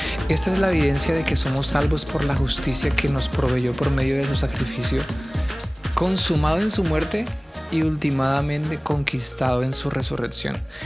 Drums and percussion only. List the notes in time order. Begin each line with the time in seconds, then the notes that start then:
0.05 open hi-hat, high bongo, low bongo, shaker
0.20 clap, closed hi-hat, high bongo, muted conga, shaker
0.30 kick, closed hi-hat, low bongo, shaker
0.46 muted conga
0.55 clap, open hi-hat, high conga, shaker
0.70 closed hi-hat, high conga, shaker
0.80 kick, clap, closed hi-hat, muted conga, shaker
0.95 clap
1.05 open hi-hat, muted conga, high conga, low conga, shaker
1.21 closed hi-hat, low bongo, shaker
1.31 kick, closed hi-hat, low bongo, muted conga, shaker
1.46 clap
1.56 open hi-hat, shaker
1.71 muted conga, high conga, low conga, shaker
1.81 kick, clap, closed hi-hat, shaker
1.96 closed hi-hat, muted conga, shaker
2.06 open hi-hat, high bongo, low bongo, shaker
2.22 clap, closed hi-hat, high bongo, muted conga, shaker
2.32 kick, closed hi-hat, high conga, low conga, shaker
2.48 muted conga
2.57 clap, open hi-hat, low conga, shaker
2.72 closed hi-hat, shaker
2.82 kick, clap, closed hi-hat, muted conga, high conga, shaker
2.97 clap, low conga
3.08 open hi-hat, high bongo, muted conga, high conga, shaker
3.23 closed hi-hat, shaker
3.33 kick, closed hi-hat, muted conga, shaker
3.48 clap
3.58 open hi-hat, shaker
3.73 muted conga, high conga, low conga, shaker
3.83 kick, clap, closed hi-hat, shaker
3.98 closed hi-hat, muted conga, shaker
4.08 open hi-hat, shaker
4.23 clap, closed hi-hat, muted conga, shaker
4.33 kick, closed hi-hat, shaker
4.48 muted conga
4.59 clap, open hi-hat, high conga, shaker
4.74 closed hi-hat, high conga, shaker
4.84 kick, clap, closed hi-hat, muted conga, shaker
4.99 clap
5.09 open hi-hat, muted conga, high conga, low conga, shaker
5.24 closed hi-hat, shaker
5.34 kick, closed hi-hat, shaker
5.49 clap, closed hi-hat
5.59 open hi-hat, shaker
5.75 shaker
5.85 kick, clap, closed hi-hat, shaker
6.00 closed hi-hat, shaker
6.10 open hi-hat, shaker
6.25 clap, closed hi-hat, shaker
6.35 kick, closed hi-hat, shaker
6.51 closed hi-hat, shaker
6.61 clap, open hi-hat, shaker
6.76 closed hi-hat, shaker
6.86 kick, clap, closed hi-hat, shaker
7.01 clap, closed hi-hat
7.11 open hi-hat, shaker
7.26 closed hi-hat, shaker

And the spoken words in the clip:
esta es la evidencia de que somos salvos por la justicia que nos proveyó por medio de su sacrificio, consumado en su muerte y últimamente conquistado en su resurrección.